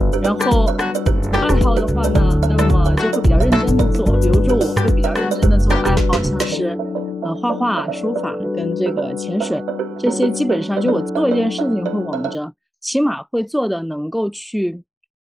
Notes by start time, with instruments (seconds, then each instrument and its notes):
Already playing: tine electric piano G3 D4 F#4 B4
0.12 kalimba G4 B4, shaker
0.24 kalimba B4 D5, low bongo, shaker
0.40 horn section D3 G3 B3 G4, cross-stick, shaker
0.51 kick, high bongo, shaker
0.67 kalimba C#5 E5, shaker
0.79 horn section D3 F#3 B3 F#4, cross-stick, shaker
0.95 kalimba B4 D5, shaker
1.06 upright bass F#1, kalimba G4 B4, kick, low conga, shaker
1.23 shaker
1.32 horn section D3 G3 B3 G4, tine electric piano G3 D4 F#4 A4, kalimba F#4 A4, cross-stick, high bongo, low bongo, low conga, shaker
1.41 tine electric piano B4
1.49 upright bass E1, kalimba E4 G4, cross-stick, shaker
1.61 kick, high bongo, shaker
1.76 kalimba G4 B4, low bongo, shaker
1.88 upright bass C#2, shaker
2.04 kalimba B4 D5, shaker
2.14 upright bass D2, tine electric piano F#3 D4 E4 A4, kalimba A4 D5, kick, low conga, shaker
2.31 shaker
2.43 kalimba C#5 E5, low bongo, shaker
2.58 horn section F#3 A3 E4 A4, kalimba B4 D5, cross-stick, shaker
2.70 kick, high bongo, shaker
2.85 kalimba C#5 E5, shaker
2.97 horn section D3 F#3 A3 F#4, cross-stick, shaker
3.13 kalimba B4 D5, shaker
3.24 upright bass B1, kick, low conga, shaker
3.40 kalimba C#5 E5, shaker
3.50 tine electric piano F#3 D4 E4 A4, horn section F#3 A3 E4 A4, kalimba C#5 E5, cross-stick, high bongo, low bongo, low conga, shaker
3.68 upright bass A1, shaker
3.79 kalimba A4 D5, kick, high bongo, shaker
3.95 low bongo, shaker
4.05 upright bass G1, tine electric piano G3 D4 F#4 A#4, shaker
4.14 tine electric piano B4
4.22 shaker
4.33 kick, low conga, shaker
4.49 kalimba G4 B4, shaker
4.61 kalimba B4 D5, open hi-hat, low bongo, shaker
4.76 horn section D3 G3 B3 G4, cross-stick, mid tom, shaker
4.88 kick, high bongo, shaker
5.03 kalimba C#5 E5, shaker
5.15 horn section D3 F#3 B3 F#4, cross-stick, shaker
5.31 kalimba B4 D5, shaker
5.43 upright bass F#1, kalimba G4 B4, kick, low conga, shaker
5.59 shaker
5.68 horn section D3 G3 B3 G4, tine electric piano G3 D4 F#4 B4, kalimba F#4 A4, cross-stick, high bongo, low bongo, low conga, shaker
5.85 upright bass E1, kalimba E4 G4, cross-stick, shaker
5.97 kick, snare, high bongo, shaker
6.13 upright bass F#1, kalimba G4 B4, snare, low bongo, shaker
6.24 upright bass C#2, shaker
6.40 kalimba B4 D5, snare, shaker
6.49 tine electric piano E3 D4 E4, kalimba A4 D5
6.54 tine electric piano F#3 A4
6.79 kalimba C#5 E5
6.95 kalimba B4 D5
7.22 kalimba C#5 E5
7.50 kalimba B4 D5
7.77 kalimba C#5 E5
7.88 kalimba C#5 E5, tine electric piano D5
8.04 tine electric piano B4
8.16 kalimba A4 D5
8.31 tine electric piano A4
8.40 tine electric piano G3 D4 F#4
8.45 tine electric piano B4
8.86 kalimba G4 B4
8.97 kalimba B4 D5
9.40 kalimba C#5 E5
9.68 kalimba B4 D5
9.79 kalimba G4 B4
10.05 tine electric piano G3 D4 F#4 C#5, kalimba F#4 A4
10.22 kalimba E4 G4
10.50 kalimba G4 B4
10.77 kalimba B4 D5
10.85 tine electric piano F#3 D4 E4, kalimba A4 D5
10.90 tine electric piano A4
11.15 kalimba C#5 E5
11.31 kalimba B4 D5
11.58 kalimba C#5 E5
11.86 kalimba B4 D5
12.13 kalimba C#5 E5
12.24 kalimba C#5 E5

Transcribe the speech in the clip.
然后爱好的话呢，那么就会比较认真的做，比如说我会比较认真的做爱好，像是呃画画、书法跟这个潜水，这些基本上就我做一件事情会往着，起码会做的能够去，